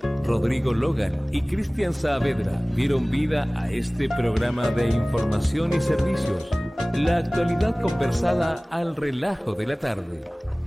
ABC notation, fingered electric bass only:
X:1
M:4/4
L:1/16
Q:1/4=111
K:Db
V:1 name="Fingered electric bass" clef=bass
D,,16 | B,,,16 | D,, z D,,4 D,,3 D,,3 C,,2 z2 | B,,, z B,,,4 B,,,3 B,,,3 B,,2 z2 |]